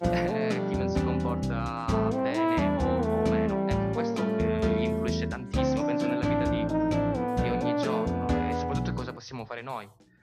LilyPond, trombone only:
\new Staff \with { instrumentName = "Trombone" } { \time 4/4 \key a \phrygian \tempo 4 = 131 f8 a8 g2~ g8 r8 | a8 c'8 e'8 d'8 c'8 a4 g8~ | g8 bes8 a2~ a8 r8 | c'8 d'4 d'4 ees'8 d'8 b8~ |
b8 d'8 a8 b2 r8 | }